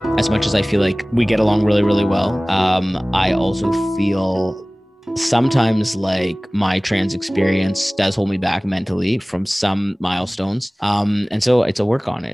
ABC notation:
X:1
M:5/8
L:1/8
Q:1/4=82
K:C#m
V:1 name="Felt piano"
E2 F2 E | E2 F2 E | E2 F2 E | E2 F2 E |
[CEGc]4- [CEGc]- | [CEGc]4- [CEGc] |]
V:2 name="Double bass" clef=bass
C,,3 G,,,2 | E,,3 B,,,2 | z4 z | z4 z |
z4 z | z4 z |]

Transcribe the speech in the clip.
as much as i feel like we get along really really well um i also feel sometimes like my trans experience does hold me back mentally from some milestones. Um and so it's a work on it.